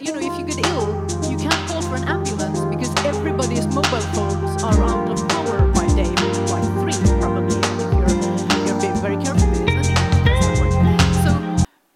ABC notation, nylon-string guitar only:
X:1
M:4/4
L:1/16
Q:"Swing 16ths" 1/4=103
K:Fdor
V:1 name="Nylon-string guitar"
z16 | z16 | [G,DFB]6- [G,DFB] [G,DFc]2 z [G,DFB]6 | [G,DFB]6- [G,DFB] [G,DFc]2 z [G,DFB]6 |
[F,EGA]6- [F,EGA] [F,EGA]2 z [F,EGA]6 |]